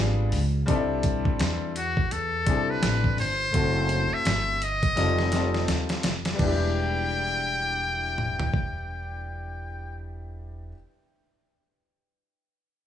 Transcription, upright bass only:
Already playing: G#1
0.32 C#2
0.68 C2
1.25 muted upright bass stroke
1.40 E2
2.12 E2
2.47 C2
2.82 A1
3.18 G1
3.54 F#1
4.12 muted upright bass stroke
4.26 G1
4.97 F1
5.68 D#2
6.04 F1
6.39 E1

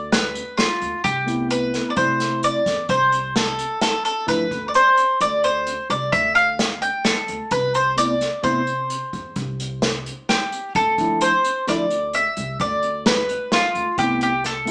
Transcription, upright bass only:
Already playing: D2
0.81 D2
1.05 C2
1.97 C3
2.66 E2
2.89 C2
4.28 D2
4.51 D2
5.21 D2
5.90 C2
6.13 D2
7.29 D2
7.51 C2
8.44 C3
9.13 E2
9.36 C2
10.75 D2
10.98 D2
11.68 D2
12.37 C2
12.60 D2
13.75 D2
13.98 C2

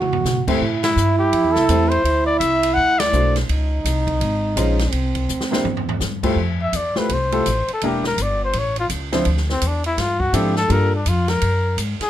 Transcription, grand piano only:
0.48 A3 C4 E4 G4 C5
1.69 A3 C4 E4 G4 C5
3.13 A3 D4 E4 F#4 C5
4.56 G#3 C#4 D#4 F4 C5
5.51 A#3 D4 E4 G4 C5
6.23 A3 E4 F4 G4 C5
6.96 A3 E4 F4 G4 C5
7.32 A3 E4 F4 G4 A4
7.83 A#3 D4 E4 G4 A#4
9.12 F3 C4 D4 E4 C5
10.33 F3 C4 D4 E4 A4
10.68 G3 A#3 D4 F4 A4

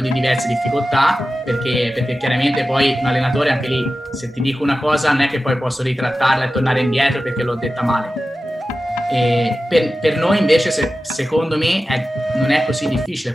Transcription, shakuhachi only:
Already playing: D#5
0.12 F5
1.19 D#5
1.47 A#4
1.72 C#5
1.99 D#5
2.20 G#5
2.26 F5
3.35 D#5
3.55 C#5
3.63 A#4
6.03 C#5
6.31 D#5
6.49 A#4
6.58 G#4
7.03 C#5
7.11 A#4
7.56 F5
7.64 D#5
8.17 C#5
8.35 F5
8.42 D#5
8.61 G#5
8.70 F5
9.74 D#5
11.90 D#5
12.95 D#5

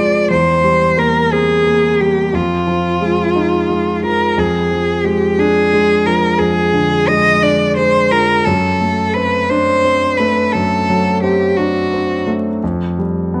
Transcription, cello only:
Already playing: D5
0.31 C5
0.99 A#4
1.32 G#4
2.01 G4
2.35 F4
4.05 A#4
4.38 G#4
5.05 G4
5.39 G#4
6.06 A#4
6.39 G#4
7.08 D#5
7.42 D5
7.76 C5
8.11 A#4
8.45 A4
9.14 B4
9.49 C5
10.17 B4
10.52 A4
11.23 G4
11.57 F#4

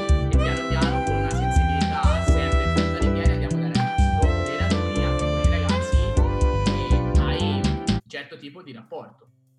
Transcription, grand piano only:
0.33 C4 E4 G4 B4
0.81 C4 E4 G4 B4
1.05 C4 E4 G4 B4
2.26 D4 E4 G4 A#4
2.34 B4
2.76 D4 E4 G4 B4
2.99 D4 E4 G4 A4
3.06 B4
4.21 D4 F4 A4 C5
4.70 D4 F4 A4 B4
4.94 D4 F4 A4 B4
5.02 C5
6.16 D4 F4 G4 B4
6.66 D4 F4 G4 B4
6.91 D4 F4 G4 B4

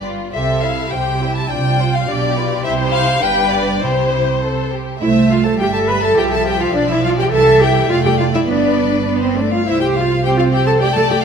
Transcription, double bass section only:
Already playing: G1
0.34 C2
0.93 C2
1.51 C2
2.08 B1
2.65 C2
3.23 G1
3.82 C2
5.01 C2
5.59 G1
6.17 C2
6.74 B1
7.32 C2
7.89 F1
8.48 G1
9.66 C2

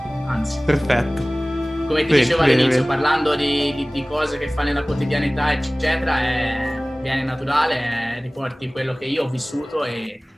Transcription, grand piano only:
Already playing: A4 B4 C5 D5 E5 G5
0.82 D3 G3 C4 D4 G4
3.01 G5
3.30 E5
3.60 D5
3.93 C5
4.27 B4
4.58 A4
4.87 C3 G3 C4 D4 E4
6.20 G4
6.28 B4
6.36 D5
6.45 G5
6.55 B5
6.66 D6
6.77 G6

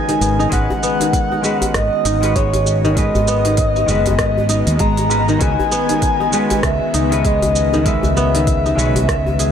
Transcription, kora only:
Already playing: G#3 B3 D#4
0.09 D#3
0.21 B3
0.39 D#4
0.52 G#3
0.83 B3
1.01 D#3
1.32 D#4
1.44 G#3
2.05 D#4
2.36 G#3
2.85 D#3
2.97 G#3
3.28 B3
3.46 D#3
3.76 D#4
3.88 G#3
4.49 D#4
4.80 G#3
5.29 D#3
5.41 G#3
5.72 B3
5.89 D#3
6.20 D#4
6.33 G#3
6.94 D#4
7.25 G#3
7.74 D#3
7.86 G#3
8.17 B3
8.35 D#3
8.66 D#4
8.78 G#3
9.39 G#4

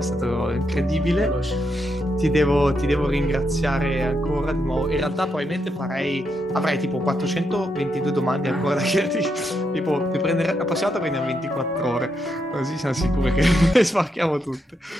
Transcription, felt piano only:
Already playing: F#4 A4
0.00 F#3
0.50 F#3
0.75 F#3
1.01 D4
1.26 F#4
1.51 F#3
2.01 F#3
2.26 F#3
2.51 D4
2.75 F#4
3.01 E3
3.51 E3
3.76 E3
4.01 D4
4.25 E4
4.51 E3
5.01 F#3
5.51 F#3
5.76 F#3
6.01 F#4
6.25 A4
6.50 F#3
7.00 F#3
7.25 F#3
7.50 F#4
7.75 A4
8.00 F#3
8.50 F#3
8.76 F#3
9.00 D4
9.25 F#4
9.50 F#3
10.00 F#3
10.25 F#3
10.50 D4
10.75 F#4
11.00 E3
11.50 E3
11.75 E3
12.00 D4
12.25 E4
12.51 E3
13.01 F#3
13.51 F#3

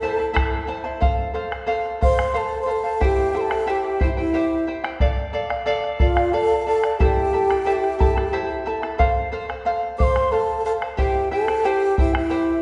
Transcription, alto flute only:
Already playing: A4
2.03 C5
2.36 A4
2.62 C5
2.72 A4
3.05 G4
3.37 A4
3.70 G4
4.04 E4
4.20 E4
6.00 F4
6.34 A4
6.67 A4
6.99 G4
9.98 C5
10.32 A4
10.65 A4
10.98 G4
11.33 A4
11.66 G4
12.00 E4
12.17 E4

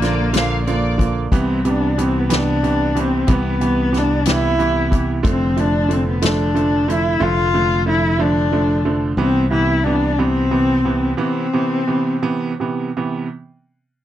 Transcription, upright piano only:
0.02 D3 F3 A#3
0.33 D3 F3 A#3
0.67 D3 F3 A#3
0.98 D3 F3 A#3
1.32 C3 E3 B3
1.65 C3 E3 B3
1.98 C3 E3 B3
2.29 C3 E3 B3
2.63 C3 E3 B3
2.95 C3 E3 B3
3.27 C3 E3 B3
3.61 C3 E3 B3
3.92 C3 E3 B3
4.26 C3 E3 B3
4.58 C3 E3 B3
4.90 C3 E3 B3
5.23 D3 F3 A3
5.57 D3 F3 A3
5.89 D3 F3 A3
6.22 D3 F3 A3
6.54 D3 F3 A3
6.88 D3 F3 A3
7.20 D3 F3 A3
7.54 D3 F3 A3
7.86 D3 F3 A3
8.19 D3 F3 A3
8.52 D3 F3 A3
8.85 D3 F3 A3
9.18 C3 E3 B3
9.51 C3 E3 B3
9.85 C3 E3 B3
10.18 C3 E3 B3
10.51 C3 E3 B3
10.85 C3 E3 B3
11.17 C3 E3 B3
11.53 C3 E3 B3
11.87 C3 E3 B3
12.22 C3 E3 B3
12.60 C3 E3 B3
12.97 C3 E3 B3

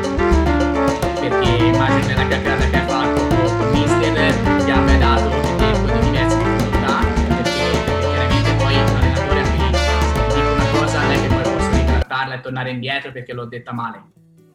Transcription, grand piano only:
Already playing: G3 G4 A4
0.18 G3 G4 A4
0.46 F3 F4 F5
0.60 F3 F4 F5
0.74 A3 A4 D5
1.02 F3 F4 F5
1.30 A3 A4 D5
1.60 E3 E4 E5
1.89 G3 G4 A4
2.17 G3 G4 A4
2.46 G3 G4 A4
2.73 F3 F4 F5
2.89 F3 F4 F5
3.03 A3 A4 D5
3.31 F3 F4 F5
3.60 A3 A4 D5
3.88 E3 E4 E5
4.17 G3 G4 A4
4.45 G3 G4 A4
4.74 G3 G4 A4
5.02 F3 F4 F5
5.16 F3 F4 F5
5.32 A3 A4 D5
5.59 F3 F4 F5
5.88 A3 A4 D5
6.15 E3 E4 E5
6.44 G3 G4 A4
6.72 G3 G4 A4
7.01 G3 G4 A4
7.30 F3 F4 F5
7.45 F3 F4 F5
7.59 A3 A4 D5
7.88 A3 A4 D5
8.17 A3 A4 D5
8.45 E3 E4 E5
8.74 G3 G4 A4
9.02 E3 E4 E5
9.30 G3 G4 A4
9.44 E3 E4 E5
9.73 F3 F4 F5
9.87 A3 A4 D5
10.16 A3 A4 D5
10.45 A3 A4 D5
10.74 E3 E4 E5
11.02 G3 G4 A4
11.31 E3 E4 E5
11.59 G3 G4 A4
11.72 E3 E4 E5

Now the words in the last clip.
perché immagino nella chiacchierata che hai fatto con, con Mister ti abbia dato e detto di diverse difficoltà, perché, perché, chiaramente poi un allenatore anche lì, se ti dico una cosa, non è che poi posso ritrattarla e tornare indietro perché l'ho detta male.